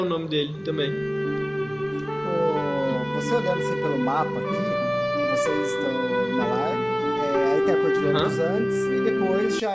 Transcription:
0.57 G1 G4
0.91 D2
1.24 D4
1.57 G4
1.91 D4
2.08 A4
2.24 G3
2.56 G1 B4
2.91 D2
3.22 D4
3.54 G4
3.87 D4
4.19 G3
4.49 B1 D5
4.81 B2
5.14 D4
5.45 G4 B4
5.77 D4
6.10 G3
6.41 B1 A4
6.71 B2
7.02 D4
7.33 G4
7.64 D4
7.95 G3
8.25 C2 G4
8.56 G2
8.86 C4
9.16 A3
9.49 E4

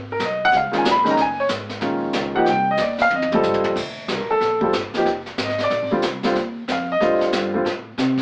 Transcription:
Already playing: G#1
0.12 A#4
0.19 B1, kick, snare, hi-hat pedal
0.25 D#5
0.45 F#5
0.52 C#2, brush sweep, kick, snare
0.57 F5
0.71 D#3 G#3 C#4 F4, muted upright bass stroke, snare
0.78 G#5
0.84 A#1, kick, snare, hi-hat pedal
0.91 B5
1.03 D#3 G#3 C#4 D#4, snare
1.10 A#5
1.17 F#1, brush sweep, kick, snare
1.21 G#5
1.40 C#5
1.49 G#1, kick, snare, hi-hat pedal
1.69 snare
1.80 A#1 D#3 G#3 C#4 F4, brush sweep, kick, snare
2.13 C#2, kick, snare, hi-hat pedal
2.35 F3 A#3 D#4 G4 F#5
2.46 C2, brush sweep, kick, snare
2.50 G5
2.71 D#5
2.77 D#2, kick, snare, hi-hat pedal
2.82 D5
2.98 F5, snare
3.10 F2, high tom
3.15 D#5
3.22 high tom
3.32 G3 C4 F4 A4, mid tom
3.43 G2, floor tom, hi-hat pedal
3.54 floor tom
3.64 floor tom
3.76 D2, brush sweep, kick, snare, crash
4.08 C2, kick, snare, hi-hat pedal
4.15 A#4
4.20 A#1
4.31 A1 A4
4.41 A#1, brush sweep, kick, snare
4.61 G3 C4 F4 A4, kick
4.73 G1, kick, snare, hi-hat pedal
4.94 F3 A#3 D#4 G4, muted upright bass stroke, snare
5.05 F1, brush sweep, kick, snare
5.26 snare
5.38 G#1, kick, snare, hi-hat pedal
5.45 D#5, snare
5.58 snare
5.60 D5, snare
5.70 A#1, brush sweep, kick, snare
5.82 G#1
5.91 F1 D3 G3 C4 F4
6.02 C2, kick, snare, hi-hat pedal
6.23 D3 G3 C4 F4, snare
6.35 D#2, brush sweep, kick, snare
6.68 F2, kick, snare, hi-hat pedal
6.72 F5
6.92 D#5
7.00 D2 D3 G3 C4 F4, brush sweep, kick, snare
7.21 snare
7.32 G2, kick, snare, hi-hat pedal
7.54 D3 G3 C4 F4
7.65 A2, brush sweep, kick, snare
7.98 C3, kick, snare, hi-hat pedal
8.18 kick, snare

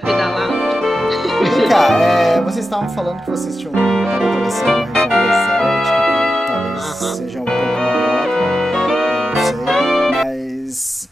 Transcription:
0.03 A#1 C4 F4 A4 D5
0.35 F3 C4 D4 A#4
0.48 A3 A#3 C4 D4 F4 A4 D5
0.81 F3 C4 D4 A4
0.96 F1
1.28 F3 C4 D4 A#4
1.41 A3 A#3 C4 D4 F4 C5
1.73 C4 F4 A4 D5
1.88 A1 A2 C4 G4 A4 D#5
2.34 G3 A3 C4
2.81 D2
3.27 F#3 C4 D4
3.74 G2 G3 D4 F4 A#4
4.05 A#3 F4 G4 D5
4.19 G3 A#3 D4 F4 A#4
4.50 A3 D4 F4 C5
4.65 D2 A#3 F4 G4 D5
4.95 C4 F4 A4 D#5
5.10 G3 A#3 D4 G4 A#4 F5
5.14 F4
5.58 C#2 C#4 G#4 B4 E5
6.07 B3 C#4 E4
6.54 F#2
7.00 F#3 A#3 E4
7.47 B1 F#3 A#3 D#4 B4
7.76 B3 F#4 A#4 D#5
7.94 A#3 B3 D#4
8.25 F#3 D#4 A#4 B4
8.40 F#1
8.73 A#3 D#4 F#4 C#5
8.86 A#3 B3 D#4 F#4 A#4 D#5
9.33 D2 A3 D4 F4 C5
9.67 C4 F4 A4 D5
9.79 F3 C4 D4
10.12 C4 F4 A4 E5

